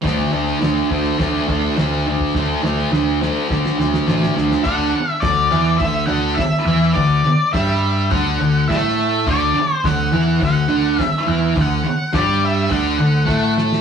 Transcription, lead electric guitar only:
0, 0, Header, 1, 2, 480
1, 0, Start_track
1, 0, Key_signature, 2, "major"
1, 0, Tempo, 575816
1, 33, Time_signature, 4, 2, 24, 8
1, 11509, End_track
2, 0, Start_track
2, 0, Title_t, "Lead electric guitar"
2, 0, Program_c, 0, 29
2, 3868, Note_on_c, 0, 78, 102
2, 4259, Note_off_c, 0, 78, 0
2, 4259, Note_on_c, 0, 76, 102
2, 4337, Note_on_c, 0, 74, 80
2, 4370, Note_off_c, 0, 76, 0
2, 4814, Note_off_c, 0, 74, 0
2, 4817, Note_on_c, 0, 76, 93
2, 5050, Note_on_c, 0, 78, 90
2, 5053, Note_off_c, 0, 76, 0
2, 5289, Note_off_c, 0, 78, 0
2, 5290, Note_on_c, 0, 76, 89
2, 5754, Note_off_c, 0, 76, 0
2, 5784, Note_on_c, 0, 74, 95
2, 6273, Note_off_c, 0, 74, 0
2, 6277, Note_on_c, 0, 76, 87
2, 6759, Note_on_c, 0, 78, 107
2, 6774, Note_off_c, 0, 76, 0
2, 7233, Note_on_c, 0, 76, 85
2, 7254, Note_off_c, 0, 78, 0
2, 7731, Note_off_c, 0, 76, 0
2, 7743, Note_on_c, 0, 74, 93
2, 8118, Note_off_c, 0, 74, 0
2, 8118, Note_on_c, 0, 72, 93
2, 8214, Note_on_c, 0, 78, 88
2, 8225, Note_off_c, 0, 72, 0
2, 8652, Note_off_c, 0, 78, 0
2, 8709, Note_on_c, 0, 78, 89
2, 9193, Note_off_c, 0, 78, 0
2, 9193, Note_on_c, 0, 76, 89
2, 9378, Note_off_c, 0, 76, 0
2, 9680, Note_on_c, 0, 78, 97
2, 10126, Note_on_c, 0, 74, 83
2, 10150, Note_off_c, 0, 78, 0
2, 10343, Note_off_c, 0, 74, 0
2, 10379, Note_on_c, 0, 76, 91
2, 10589, Note_off_c, 0, 76, 0
2, 10601, Note_on_c, 0, 78, 87
2, 11280, Note_off_c, 0, 78, 0
2, 11509, End_track
0, 0, End_of_file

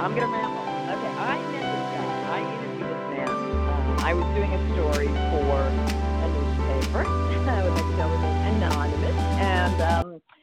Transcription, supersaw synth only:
0, 0, Header, 1, 2, 480
1, 0, Start_track
1, 0, Tempo, 472441
1, 1657, Time_signature, 4, 2, 24, 8
1, 10182, End_track
2, 0, Start_track
2, 0, Title_t, "Supersaw synth"
2, 0, Program_c, 0, 81
2, 0, Note_on_c, 0, 48, 85
2, 0, Note_on_c, 0, 50, 82
2, 0, Note_on_c, 0, 60, 80
2, 0, Note_on_c, 0, 64, 97
2, 3297, Note_off_c, 0, 50, 0
2, 3301, Note_off_c, 0, 48, 0
2, 3301, Note_off_c, 0, 64, 0
2, 3302, Note_off_c, 0, 60, 0
2, 3340, Note_on_c, 0, 50, 77
2, 3340, Note_on_c, 0, 57, 74
2, 3340, Note_on_c, 0, 60, 71
2, 3340, Note_on_c, 0, 67, 86
2, 7140, Note_off_c, 0, 50, 0
2, 7140, Note_off_c, 0, 57, 0
2, 7140, Note_off_c, 0, 60, 0
2, 7179, Note_on_c, 0, 52, 78
2, 7179, Note_on_c, 0, 59, 73
2, 7179, Note_on_c, 0, 62, 72
2, 10182, Note_off_c, 0, 52, 0
2, 10182, Note_off_c, 0, 59, 0
2, 10182, Note_off_c, 0, 62, 0
2, 10182, Note_off_c, 0, 67, 0
2, 10182, End_track
0, 0, End_of_file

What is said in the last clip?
I'm gonna ramble. Okay, I met this guy. I interviewed this man. Um, I was doing a story for a newspaper that shall remain anonymous, and um,